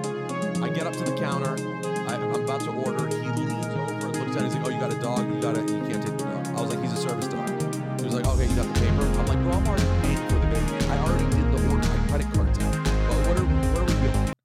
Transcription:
Already playing: F3 G#3 G#4
0.03 C3 D#4 G#4, closed hi-hat
0.29 C4 C#5, closed hi-hat
0.42 G#3, closed hi-hat
0.55 F3, closed hi-hat
0.68 D#3
0.81 D#4 C5, closed hi-hat
0.93 closed hi-hat
1.06 C4, closed hi-hat
1.19 G#3
1.32 F3 C5, closed hi-hat
1.45 D#3, closed hi-hat
1.57 D#4, closed hi-hat
1.83 C4 G#4, closed hi-hat
1.96 G#3, closed hi-hat
2.09 A#2 D#3 G#3 D#4, closed hi-hat
2.22 D#3
2.34 G#4, closed hi-hat
2.47 closed hi-hat
2.60 D#4, closed hi-hat
2.73 A#3
2.86 G#3 A#4, closed hi-hat
2.98 D#3, closed hi-hat
3.11 G#4, closed hi-hat
3.37 D#4, closed hi-hat
3.50 A#3, closed hi-hat
3.63 G#3 A#4, closed hi-hat
3.75 D#3
3.88 G#4, closed hi-hat
4.01 closed hi-hat
4.14 C3 D#4 G#4, closed hi-hat
4.27 C4
4.40 G#3 G#4, closed hi-hat
4.52 D#3, closed hi-hat
4.65 G#4, closed hi-hat
4.91 D#4, closed hi-hat
5.04 C4, closed hi-hat
5.17 G#3 D#4, closed hi-hat
5.29 D#3
5.42 G#4, closed hi-hat
5.55 closed hi-hat
5.68 D#4, closed hi-hat
5.81 C4
5.94 G#3, closed hi-hat
6.06 D#3, closed hi-hat
6.19 C#3 F3 C#4 F4 G#4, closed hi-hat
6.45 F4, closed hi-hat
6.58 C#4, closed hi-hat
6.70 G#3, closed hi-hat
6.83 F3
6.96 G#4, closed hi-hat
7.09 closed hi-hat
7.22 C3 G3 A#3 C4 D#4 G4, closed hi-hat
7.35 A#3
7.47 G3, closed hi-hat
7.60 D#3, closed hi-hat
7.73 D#4, closed hi-hat
7.99 C4, closed hi-hat
8.11 A#3, closed hi-hat
8.24 F1 D#3 G#3 C4 D#4 F4 G#4, kick, closed hi-hat, crash
8.50 F1 C4, open hi-hat
8.63 G#3, closed hi-hat
8.76 F1 F3 G#3, snare, closed hi-hat
8.89 D#3
9.01 F1 A#3 D#4, open hi-hat
9.14 closed hi-hat
9.27 C2 C4, kick, closed hi-hat
9.40 G#3
9.52 F1 F3, kick, open hi-hat
9.65 D#3, closed hi-hat
9.78 F1 D#4, snare, closed hi-hat
10.03 F1 C4 D#4, open hi-hat
10.17 G#3, closed hi-hat
10.29 D#1 G#3 A#3 A#4, kick, closed hi-hat
10.42 D#3
10.55 D#1 C#4 G#4, open hi-hat
10.68 closed hi-hat
10.81 D#1 D#4, snare, closed hi-hat
10.94 A#3
11.06 D#1 G#3 C4, open hi-hat
11.19 D#3, closed hi-hat
11.32 A#1 A#3 G#4, kick, closed hi-hat
11.57 D#1 G#3 D#4, open hi-hat
11.70 A#3, closed hi-hat
11.83 D#1 G#3, snare, closed hi-hat
11.96 D#3
12.09 D#1 G#4, kick, open hi-hat
12.22 closed hi-hat
12.34 G#1 D#3 C4 D#4 C5, kick, closed hi-hat
12.47 C4
12.60 G#1 G#3, open hi-hat
12.73 D#3, closed hi-hat
12.85 G#1 G#3 G#4, snare, closed hi-hat
13.11 G#1 C4 D#4, open hi-hat
13.24 C4, closed hi-hat
13.37 D#2 G#3, kick, closed hi-hat
13.50 D#3
13.63 G#1 G#4, kick, open hi-hat
13.76 closed hi-hat
13.88 G#1 D#4, snare, closed hi-hat
14.01 C4
14.14 G#1 G#3, open hi-hat
14.27 D#3, closed hi-hat

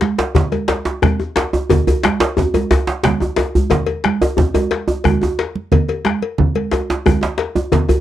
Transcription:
0.01 djembe slap, high conga
0.18 cowbell, djembe slap
0.35 bombo low, djembe slap, high conga, djembe bass, low conga
0.52 bombo rim, cowbell, djembe tone, high conga
0.68 cowbell, djembe slap
0.85 djembe slap
1.02 bombo rim, bombo low, cowbell, high conga, djembe bass, low conga
1.20 djembe tone, high conga
1.36 cowbell, djembe slap
1.53 djembe tone
1.70 bombo low, cowbell, djembe tone, djembe bass, low conga
1.87 cowbell, djembe tone, djembe bass
2.03 bombo rim, djembe slap, high conga
2.20 cowbell, djembe slap, high conga
2.37 djembe tone, djembe bass, low conga
2.54 cowbell, djembe slap, djembe tone, high conga
2.71 cowbell, djembe slap, high conga, djembe bass
2.87 bombo rim, djembe slap, high conga
3.03 bombo rim, bombo low, djembe slap, high conga, djembe bass, low conga
3.20 bombo rim, djembe tone, high conga
3.36 bombo rim, cowbell, djembe slap, djembe tone
3.55 high conga, djembe bass
3.70 bombo low, cowbell, djembe slap, djembe bass, low conga
3.87 cowbell, djembe tone
4.04 bombo rim, djembe slap, high conga
4.22 cowbell, djembe tone
4.37 bombo low, high conga, djembe tone, djembe bass, low conga
4.54 bombo rim, cowbell, djembe tone, high conga
4.71 cowbell, djembe slap
4.88 djembe tone
5.04 bombo rim, bombo low, cowbell, high conga, djembe tone, low conga
5.21 djembe tone, high conga
5.39 cowbell, djembe slap
5.55 high conga
5.72 bombo low, cowbell, djembe slap, low conga, djembe bass
5.88 cowbell, djembe tone
6.05 bombo rim, djembe slap, high conga
6.22 cowbell, high conga
6.38 bombo low, high conga, low conga
6.55 bombo rim, cowbell, high conga
6.71 cowbell, djembe slap, djembe tone
6.90 djembe slap
7.06 bombo rim, cowbell, high conga, djembe bass, low conga
7.21 djembe slap, djembe tone
7.38 cowbell, djembe slap
7.55 djembe tone, high conga
7.72 bombo low, cowbell, djembe slap, djembe bass, low conga
7.88 cowbell, djembe tone, djembe bass

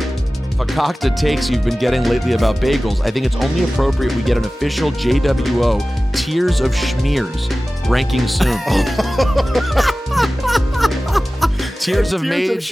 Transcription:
Already playing: C2 C4 D#4 G4 A#4 D#5
0.01 snare, closed hi-hat, shaker
0.09 closed hi-hat
0.17 kick, open hi-hat
0.26 closed hi-hat, shaker
0.35 C2, closed hi-hat, shaker
0.43 cross-stick, shaker
0.52 G1, kick, closed hi-hat
0.69 C2, snare, closed hi-hat, shaker
0.86 cross-stick, open hi-hat
0.95 shaker
1.01 F1 A#3 D#4 F4 G4 C5 F5, kick, closed hi-hat, shaker
1.20 kick, closed hi-hat
1.26 A#3 D#4 F4, cross-stick, shaker
1.30 G4 C5
1.37 snare, closed hi-hat, shaker
1.46 closed hi-hat
1.53 D#5, kick, open hi-hat
1.63 closed hi-hat, shaker
1.70 D#5, closed hi-hat, shaker
1.80 shaker
1.87 F1 F5, closed hi-hat
1.97 cross-stick
2.05 snare, closed hi-hat, shaker
2.21 F2 F5, open hi-hat
2.31 shaker
2.38 F1 A#3 D#4 F4 G4 C5 D#5, kick, closed hi-hat, shaker
2.56 kick, closed hi-hat
2.62 A#3 D#4 F4, cross-stick, shaker
2.66 G4 C5
2.73 snare, closed hi-hat, shaker
2.82 closed hi-hat, shaker
2.90 kick, open hi-hat
2.99 closed hi-hat, shaker
3.07 closed hi-hat, reverse cymbal, shaker
3.16 cross-stick, shaker
3.24 kick, closed hi-hat
3.32 A#3 D#4 F4 G4 D5
3.42 C2, snare, closed hi-hat, shaker
3.50 snare, closed hi-hat, shaker
3.57 C2 A#3 D#4 F4 G4 D#5, snare, open hi-hat
3.67 snare, closed hi-hat, shaker
3.74 C2 C4 D#4 G4 A#4 D5 D#5, kick, closed hi-hat, ride, shaker
3.93 kick, closed hi-hat, ride
3.98 C4 D#4 G4, cross-stick, shaker
4.03 A#4 D#5
4.10 snare, closed hi-hat, ride, shaker
4.18 closed hi-hat
4.26 C5, kick, open hi-hat, ride
4.35 closed hi-hat, shaker
4.43 A#4, closed hi-hat, ride, shaker
4.52 shaker
4.61 C2, closed hi-hat, ride
4.69 cross-stick
4.78 snare, closed hi-hat, ride, shaker
4.94 G1 A#4, open hi-hat, ride
5.03 shaker
5.11 C2 C4 D#4 G4 A#4 C5 D#5, kick, closed hi-hat, ride, shaker
5.29 kick, closed hi-hat, ride
5.35 C4 D#4 G4, cross-stick, shaker
5.39 A#4 D#5
5.46 snare, closed hi-hat, ride, shaker
5.55 closed hi-hat
5.63 kick, open hi-hat, ride
5.72 closed hi-hat, shaker
5.79 C2 G5, closed hi-hat, ride, shaker
5.89 cross-stick, shaker
5.97 G1, kick, closed hi-hat, ride
6.14 C2, snare, closed hi-hat, ride, shaker
6.31 cross-stick, open hi-hat, ride
6.40 shaker
6.47 A#1 A#3 C4 D4 F4 A4 C5 D5 A5, kick, closed hi-hat, ride, shaker
6.65 kick, closed hi-hat, ride
6.71 A#3 D4 F4, cross-stick, shaker
6.76 C5 A5
6.83 snare, closed hi-hat, ride, shaker
6.91 closed hi-hat
6.98 C5, kick, open hi-hat, ride
7.08 closed hi-hat, shaker
7.15 A#4, closed hi-hat, ride, shaker
7.25 shaker
7.33 A#1, closed hi-hat, ride
7.42 cross-stick
7.51 snare, closed hi-hat, ride, shaker
7.66 F1 D5, open hi-hat, ride
7.76 shaker
7.83 A#1 A#3 D4 F4 A4 C5 G5, kick, closed hi-hat, ride, shaker
8.02 kick, closed hi-hat, ride
8.08 A#3 D4 F4, cross-stick, shaker
8.12 A4 C5
8.19 snare, closed hi-hat, ride, shaker
8.28 closed hi-hat
8.36 kick, open hi-hat, ride
8.44 closed hi-hat, shaker
8.51 F5, closed hi-hat, ride, shaker
8.62 cross-stick, shaker
8.70 A#1, kick, closed hi-hat, ride
8.77 A#3 D4 F4 A4 D5
8.87 snare, closed hi-hat, ride, shaker
9.03 D2 A#3 D4 F4 A4 F5, cross-stick, open hi-hat, ride
9.13 A#1, shaker
9.19 C2 C4 D#4 G4 A#4 C5 D#5, kick, closed hi-hat, ride, shaker
9.38 kick, closed hi-hat, ride
9.44 C4 D#4 G4, cross-stick, shaker
9.48 A#4 D#5
9.55 snare, closed hi-hat, ride, shaker
9.64 closed hi-hat
9.70 D5, kick, open hi-hat, ride
9.81 closed hi-hat, shaker
9.88 A#4, closed hi-hat, ride, shaker
9.98 shaker
10.06 C2, closed hi-hat, ride
10.15 cross-stick
10.23 snare, closed hi-hat, ride, shaker
10.39 G1 C5, open hi-hat, ride
10.49 shaker
10.56 C2 C4 D#4 G4 A#4 C5 D#5, kick, closed hi-hat, ride, shaker
10.74 kick, closed hi-hat, ride
10.80 C4 D#4 G4, cross-stick, shaker
10.85 A#4 D5 D#5
10.91 snare, closed hi-hat, ride, shaker
10.97 C5, closed hi-hat
11.06 A#4, kick, open hi-hat, ride
11.15 C5, closed hi-hat, shaker
11.25 C2, closed hi-hat, ride, shaker
11.34 cross-stick, shaker
11.42 G1, kick, closed hi-hat, ride
11.59 C2, snare, closed hi-hat, ride, shaker
11.76 cross-stick, open hi-hat, ride
11.85 shaker
11.92 F1 A#3 D#4 F4 G4 C5 D#5, kick, closed hi-hat, ride, shaker

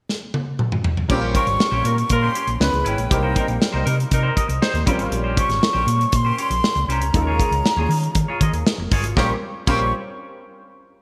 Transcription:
0.09 snare
0.34 high tom
0.59 mid tom
0.72 mid tom
0.84 floor tom
0.97 floor tom
1.09 A#1 C#3 G3 C4 C#4 F4 G4 A#4, muted clean electric guitar stroke, kick, crash
1.22 C#4 G4 C5
1.35 G3 C#4 F4 G4 A#4 C5 C#6, kick, closed hi-hat
1.47 G#1, muted clean electric guitar stroke, closed hi-hat
1.59 muted clean electric guitar stroke, snare
1.71 A#1 G3 C#4 F4 G4 C5 C#5
1.84 A#2 G3 F4 A#4, muted clean electric guitar stroke, closed hi-hat
1.98 muted clean electric guitar stroke, closed hi-hat
2.10 A#2 G3 F4 A#4 C6, muted clean electric guitar stroke, kick, closed hi-hat
2.23 C#4 G4 C5
2.35 C#4 G4 C#5, closed hi-hat
2.47 A#1, muted clean electric guitar stroke, closed hi-hat
2.60 C#2 G#3 B3 C#4 E4 B4 B5, snare
2.72 C#2, muted clean electric guitar stroke, closed hi-hat
2.84 G#1 C#4 E4 B4 G5, closed hi-hat
2.98 A#1, muted clean electric guitar stroke, closed hi-hat
3.10 C2 D#3 G3 A#3 C4 D#4 G4 A#4, muted clean electric guitar stroke, kick, closed hi-hat
3.23 D#4 A#4 C5
3.35 G3 D#4 A#4 C5, kick, closed hi-hat
3.48 A#1, muted clean electric guitar stroke, closed hi-hat
3.60 muted clean electric guitar stroke, snare
3.73 C2 G3 D#4 A#4 C5
3.86 C3 G3 D#4 A#4, muted clean electric guitar stroke, closed hi-hat
3.98 muted clean electric guitar stroke, closed hi-hat
4.11 C3 G3 D#4 A#4, muted clean electric guitar stroke, kick, closed hi-hat
4.23 D#4 A#4 C5
4.36 D#4 A#4 D#5, kick, closed hi-hat
4.48 C2, muted clean electric guitar stroke, closed hi-hat
4.62 G3 D#4 C5, snare
4.74 D#2, muted clean electric guitar stroke, closed hi-hat
4.86 A#1 G3 C4 C#4 F4 G4 A#4 C5, kick, closed hi-hat
4.99 G#1, muted clean electric guitar stroke, closed hi-hat
5.11 A#1, muted clean electric guitar stroke, closed hi-hat
5.24 C#4 G4 C5
5.36 C#4 G4 C5 C#6, kick, closed hi-hat
5.49 G#1, muted clean electric guitar stroke, snare, closed hi-hat
5.61 muted clean electric guitar stroke, snare
5.73 A#1 C#4 G4 C5
5.86 A#2, muted clean electric guitar stroke, closed hi-hat
5.99 muted clean electric guitar stroke, closed hi-hat
6.12 A#2 C6, muted clean electric guitar stroke, kick, closed hi-hat
6.25 C#4 G4 C5
6.38 C#4 G4 C#5 C6, closed hi-hat
6.50 A#1, muted clean electric guitar stroke, closed hi-hat
6.64 snare
6.76 C#2, muted clean electric guitar stroke, closed hi-hat
6.88 C2 C#4 G4 C5 A#5, closed hi-hat
7.01 C#2, muted clean electric guitar stroke, closed hi-hat
7.13 D#2 G#3 C#4 D#4 F4 A4, muted clean electric guitar stroke, kick, closed hi-hat
7.22 A#4
7.27 F4 G#4 C#5
7.39 F4 G#4 C#5, kick, closed hi-hat
7.51 C#2, muted clean electric guitar stroke, closed hi-hat
7.65 muted clean electric guitar stroke, snare
7.76 D#2 F4 G#4 C#5
7.89 D#3, muted clean electric guitar stroke, open hi-hat
8.03 muted clean electric guitar stroke, closed hi-hat
8.15 D#3, muted clean electric guitar stroke, kick, closed hi-hat
8.28 F4 G#4 C#5
8.41 D#3 F4 G#4 D#5, kick, closed hi-hat
8.52 D#2, muted clean electric guitar stroke, closed hi-hat
8.67 snare
8.78 F1, muted clean electric guitar stroke
8.91 G1 F4 G#4 C#5, kick, open hi-hat
9.04 G#1, muted clean electric guitar stroke, closed hi-hat
9.16 A#1 C#3 G3 C4 C#4 F4 G4 A#4 C5 C#6, kick, snare
9.67 A#1 C#3 G3 C4 C#4 F4 G4 A#4 C5 C#6, kick, crash

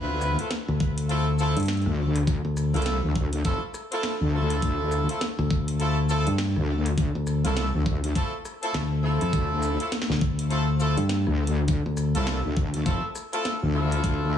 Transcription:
Already playing: D2 B3 C4 E4 F4 B4
0.21 cross-stick, shaker
0.31 cross-stick
0.39 A3 C4 E4 F4 A4, cross-stick, closed hi-hat
0.51 snare, closed hi-hat
0.68 D2
0.80 kick
0.98 closed hi-hat
1.09 A3 C4 E4 F4 A4, closed hi-hat
1.39 A3 C4 E4 F4 A4, shaker
1.57 G2, closed hi-hat
1.60 closed hi-hat
1.63 closed hi-hat
1.66 snare, closed hi-hat
1.68 closed hi-hat
1.73 closed hi-hat
1.77 closed hi-hat
1.82 closed hi-hat
1.86 D2, cross-stick
2.16 cross-stick, closed hi-hat
2.18 cross-stick
2.23 cross-stick
2.27 kick, cross-stick, closed hi-hat
2.33 cross-stick
2.37 cross-stick
2.45 D2
2.57 cross-stick, shaker
2.74 C2 A3 C4 E4 F4 A4, closed hi-hat
2.76 closed hi-hat
2.82 snare, closed hi-hat
2.86 closed hi-hat
3.03 D2
3.16 kick
3.33 closed hi-hat
3.45 F1 A3 C4 E4 F4 A4, kick, closed hi-hat
3.74 cross-stick, shaker
3.92 A3 C4 E4 F4 A4, closed hi-hat
4.03 snare, closed hi-hat
4.21 D2
4.33 A3 C4 E4 F4 A4
4.50 cross-stick, closed hi-hat
4.62 D2, kick, closed hi-hat
4.92 cross-stick, shaker
5.09 A3 C4 E4 F4 A4, closed hi-hat
5.21 snare, closed hi-hat
5.39 D2
5.50 kick
5.68 closed hi-hat
5.80 A3 C4 E4 F4 A4, closed hi-hat
6.09 A3 C4 E4 F4 A4, shaker
6.27 G2, closed hi-hat
6.38 snare, closed hi-hat
6.56 D2, cross-stick
6.86 cross-stick, closed hi-hat
6.98 kick, closed hi-hat
7.15 D2
7.27 cross-stick, shaker
7.44 C2 A3 C4 E4 F4 A4, closed hi-hat
7.57 snare, closed hi-hat
7.74 D2
7.86 kick
8.04 closed hi-hat
8.15 A3 C4 E4 F4 A4, kick, closed hi-hat
8.45 cross-stick, shaker
8.62 A3 C4 E4 F4 A4, closed hi-hat
8.74 D2, snare, closed hi-hat
9.03 A3 C4 E4 F4 A4
9.21 F2, cross-stick, closed hi-hat
9.33 D2, kick, closed hi-hat
9.63 cross-stick, shaker
9.80 A3 C4 E4 F4 A4, closed hi-hat
9.92 snare, closed hi-hat
10.02 snare
10.10 D2, snare
10.21 kick
10.39 closed hi-hat
10.50 A3 C4 E4 F4 A4, closed hi-hat
10.80 A3 C4 E4 F4 A4, shaker
10.97 G2, closed hi-hat
11.09 snare, closed hi-hat
11.27 D2, cross-stick
11.47 closed hi-hat
11.56 cross-stick
11.68 kick, closed hi-hat
11.86 D2
11.97 cross-stick, shaker
12.15 C2 A3 C4 E4 F4 A4, closed hi-hat
12.27 snare, closed hi-hat
12.45 D2
12.57 kick
12.74 closed hi-hat
12.86 F1 A3 C4 E4 F4 A4, kick, closed hi-hat
13.15 cross-stick, shaker
13.33 A3 C4 E4 F4 A4, closed hi-hat
13.45 snare, closed hi-hat
13.62 D2
13.74 A3 C4 E4 F4 A4
13.92 cross-stick, closed hi-hat
14.00 D2, kick, cross-stick, closed hi-hat
14.10 cross-stick
14.33 cross-stick

